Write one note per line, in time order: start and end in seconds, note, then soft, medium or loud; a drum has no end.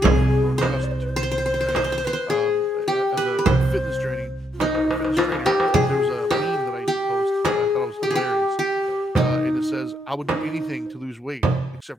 0.02 2.05 C2 loud
0.02 1.23 G#4 medium
0.02 0.65 G#4 medium
0.02 darbuka dum medium
0.02 frame drum loud
0.58 1.16 C5 medium
0.58 darbuka tek medium
0.63 0.85 C5 medium
0.63 frame drum medium
0.84 0.93 D5 medium
0.91 1.04 C5 medium
1.02 1.10 B4 medium
1.09 1.18 C5 medium
1.16 1.23 C5 medium
1.16 2.06 C5 medium
1.23 1.31 C5 medium
1.32 1.38 C5 medium
1.38 1.45 C5 medium
1.46 1.53 C5 medium
1.54 1.60 C5 medium
1.61 1.68 C5 medium
1.69 1.76 C5 medium
1.75 1.84 C5 medium
1.75 darbuka tek medium
1.75 frame drum medium
1.84 1.92 C5 medium
1.92 1.97 C5 medium
1.98 2.07 C5 medium
2.04 2.31 B4 medium
2.04 2.13 C5 medium
2.04 darbuka ka soft
2.13 3.23 C5 medium
2.30 2.94 G#4 medium
2.30 2.82 G#4 medium
2.30 darbuka ka soft
2.82 2.91 G#4 medium
2.88 4.13 G4 medium
2.88 3.50 G4 medium
2.88 darbuka ka soft
3.17 3.38 B4 medium
3.17 darbuka ka soft
3.39 3.52 B4 medium
3.46 5.47 C2 medium
3.46 5.13 C5 medium
3.46 4.24 C5 medium
3.46 frame drum medium
3.46 darbuka dum loud
4.03 darbuka ka soft
4.53 4.61 F4 medium
4.60 5.19 D#4 medium
4.60 6.05 D#4 medium
4.60 darbuka tek medium
4.60 frame drum medium
4.75 darbuka ka medium
4.91 darbuka tek medium
5.05 darbuka ka medium
5.17 6.51 F4 medium
5.17 5.47 F4 medium
5.17 darbuka tek medium
5.32 darbuka ka medium
5.45 5.70 G4 medium
5.45 5.80 G4 medium
5.45 darbuka tek medium
5.60 darbuka ka medium
5.68 5.76 B4 medium
5.74 6.36 G#4 medium
5.74 6.33 G#4 medium
5.74 frame drum medium
5.74 darbuka dum medium
6.30 6.87 G4 medium
6.30 6.55 G4 medium
6.30 darbuka tek medium
6.30 frame drum medium
6.54 6.62 G#4 medium
6.60 6.72 G4 medium
6.70 6.81 F4 medium
6.79 6.88 G4 medium
6.88 7.51 G4 medium
6.88 7.47 G4 medium
7.45 8.09 G#4 medium
7.45 8.05 G#4 medium
7.45 darbuka tek medium
7.45 frame drum medium
7.74 darbuka ka soft
8.03 8.15 G4 medium
8.03 8.17 G4 medium
8.11 8.21 G#4 medium
8.15 8.58 G4 medium
8.15 8.56 G4 medium
8.58 9.20 G4 medium
8.58 9.84 G4 medium
8.88 darbuka ka soft
9.15 10.83 D#4 medium
9.15 10.03 D#4 medium
9.15 darbuka dum medium
9.15 frame drum medium
9.73 darbuka ka soft
10.22 10.31 F4 soft
10.29 10.86 D#4 medium
10.29 darbuka tek medium
10.29 frame drum medium
10.86 darbuka ka soft
11.43 frame drum medium
11.43 darbuka dum medium